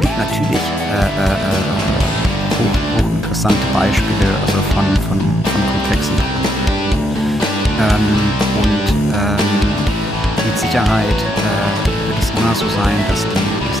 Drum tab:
CC |----------------|x---------------|----------------|----------------|
HH |x-x-x-x-x-x-x---|----o---o---o---|o---o---o---o---|o---o---o---o---|
SD |---oo-------o-o-|--o-o-------o---|--o-o-------o--o|----o-------o---|
FT |---------------o|----------------|----------------|----------------|
BD |o-------o-o-----|o-o---o-o-------|o-o---o-o-------|o-o---o-o-----o-|

CC |----------------|----------------|----------------|
HH |o---o---o---o---|o---o---o---o---|o---o---o---o---|
SD |--o-o-------o--o|----o-------o--o|----o-------o---|
FT |----------------|----------------|----------------|
BD |o-----o-o-----o-|o--o----o-o-----|o--o----o-o-----|